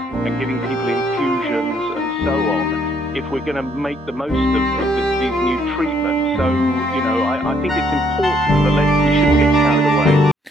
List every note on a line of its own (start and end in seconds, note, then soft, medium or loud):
0.09 2.11 A#1 medium
0.09 2.11 A#2 medium
0.09 2.10 C3 soft
0.09 2.11 F3 soft
0.09 2.11 A#3 medium
0.09 0.66 A#3 medium
0.09 2.11 A#3 soft
0.09 2.11 C4 medium
0.09 2.11 D4 medium
0.13 2.12 D4 medium
0.64 1.19 G4 medium
1.17 1.46 F4 medium
1.45 1.72 D4 medium
1.71 1.95 F4 medium
1.96 3.48 D#4 medium
2.18 4.19 D#2 medium
2.18 4.19 D#3 medium
2.18 4.19 G3 soft
2.18 4.20 G3 medium
2.18 4.19 A#3 soft
2.18 4.20 A#3 medium
2.18 4.20 D#4 medium
2.22 4.20 G4 medium
4.27 6.27 C2 medium
4.27 6.28 C2 medium
4.27 6.27 C3 medium
4.27 6.26 D#3 soft
4.27 6.28 D#3 medium
4.27 6.27 G3 soft
4.27 6.28 G3 medium
4.27 6.27 C4 soft
4.27 6.28 C4 medium
4.27 4.82 C4 medium
4.27 6.28 G4 medium
4.81 5.32 G4 medium
5.32 5.61 F4 medium
5.59 5.86 D#4 medium
5.84 6.36 D4 medium
6.35 7.37 F2 medium
6.35 7.36 C3 soft
6.35 7.37 F3 medium
6.35 7.37 A3 medium
6.35 7.38 A3 soft
6.35 7.94 C4 medium
6.35 7.38 C4 medium
6.35 7.38 F4 medium
6.40 7.38 F4 medium
7.41 8.44 D2 medium
7.41 8.43 C3 soft
7.41 8.43 D3 medium
7.41 8.43 F#3 soft
7.41 8.44 A3 soft
7.41 8.43 C4 soft
7.41 8.43 D4 soft
7.41 8.44 D4 soft
7.41 8.44 F#4 medium
7.69 8.45 F#5 medium
7.69 8.18 A#5 medium
8.23 9.24 A5 medium
8.23 8.90 C6 medium
8.47 9.23 G1 medium
8.47 9.24 G1 medium
8.47 9.24 G2 medium
8.47 9.22 D3 medium
8.47 9.23 A3 medium
8.47 9.24 A#3 medium
8.47 10.07 D4 loud
8.47 9.24 G4 medium
8.47 9.24 A4 medium
8.87 9.00 D6 medium
8.99 9.16 A#5 medium
9.17 9.35 A#5 medium
9.24 10.01 D2 medium
9.24 10.02 D2 loud
9.24 10.01 D3 medium
9.24 10.00 A3 medium
9.24 10.01 A#3 medium
9.24 10.02 G4 medium
9.28 10.02 A3 medium
9.28 10.02 G4 medium
9.36 9.44 A#5 medium
9.53 10.31 A5 medium
9.53 10.31 A#5 medium
9.53 9.69 D6 medium
9.70 9.78 D#6 medium
9.88 10.04 D6 medium
10.04 10.27 G1 medium
10.04 10.28 G1 medium
10.04 10.27 G2 medium
10.04 10.27 D3 medium
10.04 10.27 A3 medium
10.04 10.27 A#3 medium
10.04 10.28 A#3 medium
10.04 10.31 F#4 loud
10.04 10.27 G4 medium
10.04 10.28 G4 medium
10.04 10.28 A4 medium
10.04 10.14 C6 medium
10.24 10.31 D6 medium